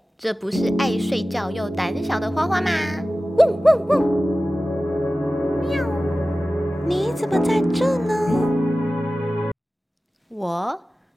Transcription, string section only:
0.57 F#2 E3 A3 G#4
3.96 E2 D3 F#4 C#5
7.35 E2 D3 F3
8.32 A2 C#4 G#4 B4

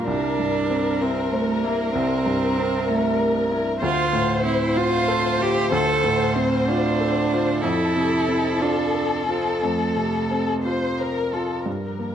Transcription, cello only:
0.07 D4
1.01 C4
1.32 A3
1.63 A#3
1.94 C4
2.88 A3
3.82 F4
4.45 E4
4.77 F4
5.42 G4
5.73 A4
6.36 C4
6.67 D4
7.62 E4
8.61 D4
9.28 C4
9.62 A3
11.67 F3

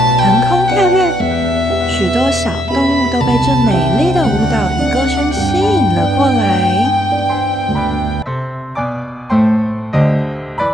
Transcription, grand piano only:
Already playing: B1 B3 F#4 D5
0.71 B3 F#4 D5
1.20 E2
1.70 B3 G4 E5
2.70 B3 G4 E5
3.21 C2
3.73 C4 G4 E5
4.25 D2
4.79 C4 D4 D5
5.37 G2
5.96 B3 D4 D5
7.11 B3 D4 D5
7.68 D2

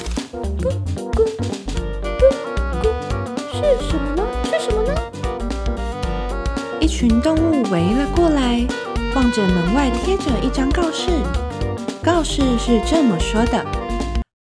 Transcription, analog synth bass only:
0.06 A#1
0.33 D2
0.43 D2
0.70 G2
0.85 F2
1.13 D2
1.39 G2
1.65 F#1
1.77 G1
2.19 A#1
2.57 B1
2.84 D2
3.10 G2
3.53 G2
3.64 F1
3.81 F#1
3.90 G1
4.34 A#1
4.70 G1
5.24 G1
5.40 G1
5.50 A#1
5.77 A#1
6.04 G1
6.46 A#1
6.83 B1
7.10 D2
7.37 G2
7.79 G2
7.90 F1
8.07 F#1
8.16 G1
8.59 A#1
8.96 G1
9.49 G1
9.64 G1
9.75 A#1
10.01 A#1
10.29 G1
10.71 A#1
11.08 B1
11.34 D2
11.61 G2
12.03 G2
12.14 F1
12.30 F#1
12.41 G1
12.82 A#1
13.20 G1
13.73 G1
13.89 G1
13.99 A#1

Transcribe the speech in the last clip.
布谷，布谷，是什么呢？是什么呢？一群动物围了过来，望着门外贴着一张告示。告示是这么说的：